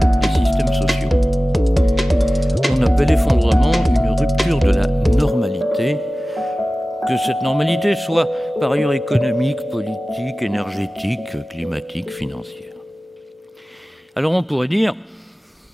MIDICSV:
0, 0, Header, 1, 5, 480
1, 0, Start_track
1, 0, Key_signature, 3, "minor"
1, 0, Tempo, 437956
1, 16, Time_signature, 4, 2, 24, 8
1, 16075, End_track
2, 0, Start_track
2, 0, Title_t, "Kalimba"
2, 0, Program_c, 0, 108
2, 17, Note_on_c, 0, 78, 105
2, 242, Note_off_c, 0, 78, 0
2, 258, Note_on_c, 0, 78, 76
2, 482, Note_off_c, 0, 78, 0
2, 497, Note_on_c, 0, 76, 79
2, 722, Note_off_c, 0, 76, 0
2, 738, Note_on_c, 0, 73, 81
2, 1188, Note_off_c, 0, 73, 0
2, 1219, Note_on_c, 0, 71, 88
2, 1669, Note_off_c, 0, 71, 0
2, 1697, Note_on_c, 0, 69, 72
2, 1922, Note_off_c, 0, 69, 0
2, 1937, Note_on_c, 0, 73, 99
2, 2282, Note_off_c, 0, 73, 0
2, 2304, Note_on_c, 0, 74, 77
2, 2410, Note_off_c, 0, 74, 0
2, 2418, Note_on_c, 0, 73, 85
2, 2869, Note_off_c, 0, 73, 0
2, 3138, Note_on_c, 0, 78, 71
2, 3363, Note_off_c, 0, 78, 0
2, 3378, Note_on_c, 0, 76, 76
2, 3602, Note_off_c, 0, 76, 0
2, 3857, Note_on_c, 0, 78, 107
2, 4082, Note_off_c, 0, 78, 0
2, 4098, Note_on_c, 0, 78, 75
2, 4323, Note_off_c, 0, 78, 0
2, 4339, Note_on_c, 0, 76, 78
2, 4563, Note_off_c, 0, 76, 0
2, 4578, Note_on_c, 0, 73, 78
2, 5028, Note_off_c, 0, 73, 0
2, 5058, Note_on_c, 0, 71, 73
2, 5508, Note_off_c, 0, 71, 0
2, 5539, Note_on_c, 0, 69, 71
2, 5763, Note_off_c, 0, 69, 0
2, 5778, Note_on_c, 0, 73, 96
2, 6123, Note_off_c, 0, 73, 0
2, 6144, Note_on_c, 0, 74, 80
2, 6250, Note_off_c, 0, 74, 0
2, 6257, Note_on_c, 0, 73, 89
2, 6708, Note_off_c, 0, 73, 0
2, 6978, Note_on_c, 0, 78, 79
2, 7202, Note_off_c, 0, 78, 0
2, 7217, Note_on_c, 0, 76, 73
2, 7442, Note_off_c, 0, 76, 0
2, 7697, Note_on_c, 0, 78, 103
2, 7922, Note_off_c, 0, 78, 0
2, 7937, Note_on_c, 0, 78, 75
2, 8162, Note_off_c, 0, 78, 0
2, 8177, Note_on_c, 0, 76, 78
2, 8402, Note_off_c, 0, 76, 0
2, 8416, Note_on_c, 0, 73, 76
2, 8868, Note_off_c, 0, 73, 0
2, 8897, Note_on_c, 0, 71, 83
2, 9348, Note_off_c, 0, 71, 0
2, 9377, Note_on_c, 0, 69, 69
2, 9602, Note_off_c, 0, 69, 0
2, 9615, Note_on_c, 0, 73, 97
2, 9961, Note_off_c, 0, 73, 0
2, 9983, Note_on_c, 0, 74, 77
2, 10089, Note_off_c, 0, 74, 0
2, 10096, Note_on_c, 0, 73, 83
2, 10547, Note_off_c, 0, 73, 0
2, 10815, Note_on_c, 0, 78, 69
2, 11041, Note_off_c, 0, 78, 0
2, 11055, Note_on_c, 0, 76, 75
2, 11281, Note_off_c, 0, 76, 0
2, 11535, Note_on_c, 0, 78, 104
2, 11761, Note_off_c, 0, 78, 0
2, 11775, Note_on_c, 0, 78, 76
2, 12001, Note_off_c, 0, 78, 0
2, 12016, Note_on_c, 0, 76, 79
2, 12242, Note_off_c, 0, 76, 0
2, 12257, Note_on_c, 0, 73, 77
2, 12708, Note_off_c, 0, 73, 0
2, 12737, Note_on_c, 0, 71, 75
2, 13188, Note_off_c, 0, 71, 0
2, 13218, Note_on_c, 0, 69, 73
2, 13443, Note_off_c, 0, 69, 0
2, 16075, End_track
3, 0, Start_track
3, 0, Title_t, "808-style bass"
3, 0, Program_c, 1, 38
3, 17, Note_on_c, 1, 30, 107
3, 258, Note_on_c, 1, 32, 97
3, 274, Note_off_c, 1, 30, 0
3, 378, Note_off_c, 1, 32, 0
3, 385, Note_on_c, 1, 30, 104
3, 1184, Note_off_c, 1, 30, 0
3, 1217, Note_on_c, 1, 30, 97
3, 1678, Note_off_c, 1, 30, 0
3, 1697, Note_on_c, 1, 33, 100
3, 1927, Note_off_c, 1, 33, 0
3, 1938, Note_on_c, 1, 30, 107
3, 2290, Note_off_c, 1, 30, 0
3, 2305, Note_on_c, 1, 30, 106
3, 2785, Note_on_c, 1, 49, 98
3, 2802, Note_off_c, 1, 30, 0
3, 2961, Note_on_c, 1, 30, 100
3, 2978, Note_off_c, 1, 49, 0
3, 3128, Note_off_c, 1, 30, 0
3, 3137, Note_on_c, 1, 30, 101
3, 3367, Note_off_c, 1, 30, 0
3, 3378, Note_on_c, 1, 30, 106
3, 3608, Note_off_c, 1, 30, 0
3, 3617, Note_on_c, 1, 37, 101
3, 3847, Note_off_c, 1, 37, 0
3, 3857, Note_on_c, 1, 30, 112
3, 4209, Note_off_c, 1, 30, 0
3, 4224, Note_on_c, 1, 30, 107
3, 4817, Note_on_c, 1, 32, 97
3, 4834, Note_off_c, 1, 30, 0
3, 4944, Note_on_c, 1, 30, 96
3, 4961, Note_off_c, 1, 32, 0
3, 5051, Note_off_c, 1, 30, 0
3, 5056, Note_on_c, 1, 30, 100
3, 5517, Note_off_c, 1, 30, 0
3, 5536, Note_on_c, 1, 30, 100
3, 5767, Note_off_c, 1, 30, 0
3, 16075, End_track
4, 0, Start_track
4, 0, Title_t, "Downlifter"
4, 0, Program_c, 2, 103
4, 0, Note_on_c, 2, 60, 84
4, 1937, Note_off_c, 2, 60, 0
4, 16075, End_track
5, 0, Start_track
5, 0, Title_t, "Drums"
5, 17, Note_on_c, 9, 36, 114
5, 17, Note_on_c, 9, 42, 88
5, 126, Note_off_c, 9, 36, 0
5, 126, Note_off_c, 9, 42, 0
5, 144, Note_on_c, 9, 42, 54
5, 253, Note_on_c, 9, 39, 70
5, 254, Note_off_c, 9, 42, 0
5, 257, Note_on_c, 9, 38, 88
5, 257, Note_on_c, 9, 42, 78
5, 362, Note_off_c, 9, 39, 0
5, 367, Note_off_c, 9, 38, 0
5, 367, Note_off_c, 9, 42, 0
5, 385, Note_on_c, 9, 36, 79
5, 385, Note_on_c, 9, 42, 60
5, 494, Note_off_c, 9, 36, 0
5, 495, Note_off_c, 9, 42, 0
5, 498, Note_on_c, 9, 42, 72
5, 577, Note_off_c, 9, 42, 0
5, 577, Note_on_c, 9, 42, 67
5, 657, Note_off_c, 9, 42, 0
5, 657, Note_on_c, 9, 42, 62
5, 737, Note_off_c, 9, 42, 0
5, 737, Note_on_c, 9, 42, 57
5, 817, Note_off_c, 9, 42, 0
5, 817, Note_on_c, 9, 42, 51
5, 897, Note_off_c, 9, 42, 0
5, 897, Note_on_c, 9, 42, 42
5, 972, Note_on_c, 9, 39, 86
5, 977, Note_off_c, 9, 42, 0
5, 977, Note_on_c, 9, 38, 113
5, 977, Note_on_c, 9, 42, 79
5, 1082, Note_off_c, 9, 39, 0
5, 1087, Note_off_c, 9, 38, 0
5, 1087, Note_off_c, 9, 42, 0
5, 1105, Note_on_c, 9, 42, 60
5, 1215, Note_off_c, 9, 42, 0
5, 1217, Note_on_c, 9, 36, 99
5, 1327, Note_off_c, 9, 36, 0
5, 1345, Note_on_c, 9, 42, 58
5, 1454, Note_off_c, 9, 42, 0
5, 1458, Note_on_c, 9, 42, 61
5, 1568, Note_off_c, 9, 42, 0
5, 1697, Note_on_c, 9, 36, 92
5, 1698, Note_on_c, 9, 42, 62
5, 1807, Note_off_c, 9, 36, 0
5, 1807, Note_off_c, 9, 42, 0
5, 1826, Note_on_c, 9, 42, 38
5, 1936, Note_off_c, 9, 42, 0
5, 1938, Note_on_c, 9, 36, 110
5, 1938, Note_on_c, 9, 42, 89
5, 2047, Note_off_c, 9, 36, 0
5, 2048, Note_off_c, 9, 42, 0
5, 2066, Note_on_c, 9, 42, 55
5, 2174, Note_on_c, 9, 39, 70
5, 2176, Note_off_c, 9, 42, 0
5, 2178, Note_on_c, 9, 42, 80
5, 2179, Note_on_c, 9, 38, 86
5, 2283, Note_off_c, 9, 39, 0
5, 2288, Note_off_c, 9, 38, 0
5, 2288, Note_off_c, 9, 42, 0
5, 2305, Note_on_c, 9, 36, 80
5, 2305, Note_on_c, 9, 42, 58
5, 2415, Note_off_c, 9, 36, 0
5, 2415, Note_off_c, 9, 42, 0
5, 2419, Note_on_c, 9, 42, 71
5, 2499, Note_off_c, 9, 42, 0
5, 2499, Note_on_c, 9, 42, 65
5, 2579, Note_off_c, 9, 42, 0
5, 2579, Note_on_c, 9, 42, 64
5, 2658, Note_off_c, 9, 42, 0
5, 2658, Note_on_c, 9, 42, 55
5, 2738, Note_off_c, 9, 42, 0
5, 2738, Note_on_c, 9, 42, 50
5, 2818, Note_off_c, 9, 42, 0
5, 2818, Note_on_c, 9, 42, 44
5, 2893, Note_on_c, 9, 39, 90
5, 2898, Note_off_c, 9, 42, 0
5, 2898, Note_on_c, 9, 38, 116
5, 2898, Note_on_c, 9, 42, 77
5, 3003, Note_off_c, 9, 39, 0
5, 3008, Note_off_c, 9, 38, 0
5, 3008, Note_off_c, 9, 42, 0
5, 3026, Note_on_c, 9, 42, 59
5, 3135, Note_off_c, 9, 42, 0
5, 3137, Note_on_c, 9, 36, 101
5, 3247, Note_off_c, 9, 36, 0
5, 3266, Note_on_c, 9, 42, 58
5, 3375, Note_off_c, 9, 42, 0
5, 3378, Note_on_c, 9, 36, 91
5, 3379, Note_on_c, 9, 42, 61
5, 3487, Note_off_c, 9, 36, 0
5, 3488, Note_off_c, 9, 42, 0
5, 3617, Note_on_c, 9, 36, 92
5, 3617, Note_on_c, 9, 42, 62
5, 3727, Note_off_c, 9, 36, 0
5, 3727, Note_off_c, 9, 42, 0
5, 3744, Note_on_c, 9, 42, 38
5, 3854, Note_off_c, 9, 42, 0
5, 3857, Note_on_c, 9, 36, 112
5, 3857, Note_on_c, 9, 42, 90
5, 3966, Note_off_c, 9, 42, 0
5, 3967, Note_off_c, 9, 36, 0
5, 3984, Note_on_c, 9, 42, 53
5, 4092, Note_on_c, 9, 39, 66
5, 4094, Note_off_c, 9, 42, 0
5, 4096, Note_on_c, 9, 42, 81
5, 4097, Note_on_c, 9, 38, 83
5, 4201, Note_off_c, 9, 39, 0
5, 4206, Note_off_c, 9, 38, 0
5, 4206, Note_off_c, 9, 42, 0
5, 4224, Note_on_c, 9, 36, 82
5, 4224, Note_on_c, 9, 42, 58
5, 4333, Note_off_c, 9, 42, 0
5, 4334, Note_off_c, 9, 36, 0
5, 4336, Note_on_c, 9, 42, 70
5, 4446, Note_off_c, 9, 42, 0
5, 4577, Note_on_c, 9, 42, 79
5, 4687, Note_off_c, 9, 42, 0
5, 4704, Note_on_c, 9, 42, 61
5, 4812, Note_on_c, 9, 39, 90
5, 4814, Note_off_c, 9, 42, 0
5, 4817, Note_on_c, 9, 38, 108
5, 4817, Note_on_c, 9, 42, 76
5, 4921, Note_off_c, 9, 39, 0
5, 4926, Note_off_c, 9, 38, 0
5, 4926, Note_off_c, 9, 42, 0
5, 4944, Note_on_c, 9, 42, 60
5, 5054, Note_off_c, 9, 42, 0
5, 5056, Note_on_c, 9, 36, 101
5, 5166, Note_off_c, 9, 36, 0
5, 5184, Note_on_c, 9, 42, 58
5, 5294, Note_off_c, 9, 42, 0
5, 5298, Note_on_c, 9, 42, 62
5, 5407, Note_off_c, 9, 42, 0
5, 5537, Note_on_c, 9, 36, 95
5, 5537, Note_on_c, 9, 42, 39
5, 5618, Note_off_c, 9, 42, 0
5, 5618, Note_on_c, 9, 42, 51
5, 5646, Note_off_c, 9, 36, 0
5, 5698, Note_off_c, 9, 42, 0
5, 5698, Note_on_c, 9, 42, 67
5, 5807, Note_off_c, 9, 42, 0
5, 16075, End_track
0, 0, End_of_file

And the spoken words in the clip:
des systèmes sociaux. On appelle effondrement une rupture de la normalité, que cette normalité soit par ailleurs économique, politique, énergétique, climatique, financière. Alors on pourrait dire,